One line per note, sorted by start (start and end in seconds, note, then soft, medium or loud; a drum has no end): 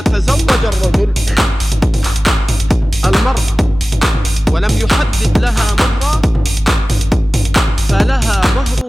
0.06 kick loud
0.06 closed hi-hat medium
0.06 mid tom medium
0.17 0.27 G#1 medium
0.28 0.39 G#1 loud
0.28 mid tom medium
0.28 open hi-hat loud
0.39 0.50 G#1 medium
0.39 closed hi-hat medium
0.50 kick loud
0.50 clap loud
0.50 closed hi-hat medium
0.61 0.71 G#1 medium
0.61 mid tom medium
0.72 0.83 G#1 loud
0.72 open hi-hat loud
0.83 0.94 G#1 medium
0.83 closed hi-hat medium
0.83 mid tom medium
0.94 kick loud
0.94 closed hi-hat medium
1.06 1.16 G#1 medium
1.16 1.27 G#1 loud
1.16 mid tom medium
1.16 open hi-hat loud
1.28 1.38 G#1 medium
1.28 closed hi-hat medium
1.38 kick loud
1.38 clap loud
1.38 closed hi-hat medium
1.38 mid tom medium
1.50 1.60 G#1 medium
1.60 1.71 G#1 loud
1.60 open hi-hat loud
1.72 1.82 G#1 medium
1.72 closed hi-hat medium
1.72 mid tom medium
1.82 kick loud
1.82 closed hi-hat medium
1.94 2.04 G#1 medium
1.94 mid tom medium
1.94 open hi-hat medium
2.04 2.15 G#1 loud
2.04 clap soft
2.04 open hi-hat loud
2.16 2.26 G#1 medium
2.16 closed hi-hat medium
2.26 kick loud
2.26 clap loud
2.26 closed hi-hat medium
2.26 mid tom medium
2.38 2.48 G#1 medium
2.48 2.59 G#1 loud
2.48 mid tom medium
2.48 open hi-hat loud
2.60 2.70 G#1 medium
2.60 closed hi-hat medium
2.71 kick loud
2.71 closed hi-hat medium
2.82 2.92 G#1 medium
2.82 mid tom medium
2.93 3.03 G#1 loud
2.93 open hi-hat loud
3.04 3.14 G#1 medium
3.04 closed hi-hat medium
3.04 mid tom medium
3.15 kick loud
3.15 clap loud
3.15 closed hi-hat medium
3.26 3.36 G#1 medium
3.37 3.48 G#1 loud
3.37 mid tom medium
3.37 open hi-hat loud
3.48 3.59 G#1 medium
3.48 closed hi-hat medium
3.59 kick loud
3.59 closed hi-hat medium
3.59 mid tom medium
3.70 3.80 G#1 medium
3.81 3.92 G#1 loud
3.81 open hi-hat loud
3.92 4.03 G#1 medium
3.92 closed hi-hat medium
3.92 mid tom medium
4.03 kick loud
4.03 clap loud
4.03 closed hi-hat medium
4.14 4.24 G#1 medium
4.14 mid tom medium
4.25 4.36 G#1 medium
4.25 open hi-hat loud
4.36 4.47 G#1 medium
4.36 closed hi-hat medium
4.47 kick loud
4.47 closed hi-hat medium
4.47 mid tom medium
4.58 4.68 G#1 medium
4.69 4.80 G#1 loud
4.69 mid tom medium
4.69 open hi-hat loud
4.81 4.91 G#1 medium
4.81 closed hi-hat medium
4.91 kick loud
4.91 clap loud
4.91 closed hi-hat medium
5.03 5.13 G#1 medium
5.03 mid tom medium
5.13 5.24 G#1 loud
5.13 open hi-hat loud
5.25 5.35 G#1 medium
5.25 closed hi-hat medium
5.25 mid tom medium
5.35 kick loud
5.35 closed hi-hat medium
5.47 5.57 G#1 medium
5.47 open hi-hat medium
5.57 5.68 G#1 loud
5.57 clap soft
5.57 mid tom medium
5.57 open hi-hat loud
5.69 5.79 G#1 medium
5.69 closed hi-hat medium
5.79 kick loud
5.79 clap loud
5.79 closed hi-hat medium
5.79 mid tom loud
5.91 6.01 G#1 medium
6.01 6.12 G#1 loud
6.01 open hi-hat loud
6.13 6.23 G#1 medium
6.13 closed hi-hat medium
6.13 mid tom medium
6.23 kick loud
6.23 closed hi-hat medium
6.35 6.45 G#1 medium
6.35 mid tom loud
6.46 6.56 G#1 medium
6.46 open hi-hat loud
6.57 6.67 G#1 medium
6.57 closed hi-hat medium
6.68 kick loud
6.68 clap loud
6.68 closed hi-hat medium
6.68 mid tom medium
6.79 6.89 G#1 medium
6.90 7.01 G#1 loud
6.90 mid tom medium
6.90 open hi-hat loud
7.01 7.12 G#1 medium
7.01 closed hi-hat medium
7.12 kick loud
7.12 closed hi-hat medium
7.12 mid tom medium
7.23 7.33 G#1 medium
7.34 7.45 G#1 loud
7.34 mid tom loud
7.34 open hi-hat loud
7.45 7.56 G#1 medium
7.45 closed hi-hat medium
7.56 kick loud
7.56 clap loud
7.56 closed hi-hat medium
7.67 7.77 G#1 medium
7.67 mid tom medium
7.78 7.89 G#1 medium
7.78 open hi-hat loud
7.89 8.00 G#1 medium
7.89 closed hi-hat medium
7.89 mid tom medium
8.00 kick loud
8.00 closed hi-hat medium
8.11 8.21 G#1 medium
8.22 8.33 G#1 loud
8.22 mid tom medium
8.22 open hi-hat loud
8.33 8.44 G#1 medium
8.33 closed hi-hat medium
8.44 kick loud
8.44 clap loud
8.44 closed hi-hat medium
8.44 mid tom medium
8.55 8.65 G#1 medium
8.66 8.77 G#1 loud
8.66 open hi-hat loud
8.78 8.81 G#1 medium
8.78 closed hi-hat medium
8.78 mid tom medium